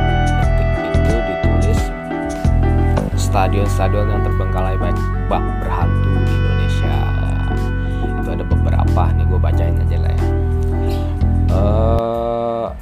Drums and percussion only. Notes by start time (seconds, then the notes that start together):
0.27 shaker
0.42 kick, shaker
0.95 shaker
1.09 kick, shaker
1.62 shaker
1.77 kick, cross-stick, shaker
2.30 shaker
2.45 kick, shaker
2.97 shaker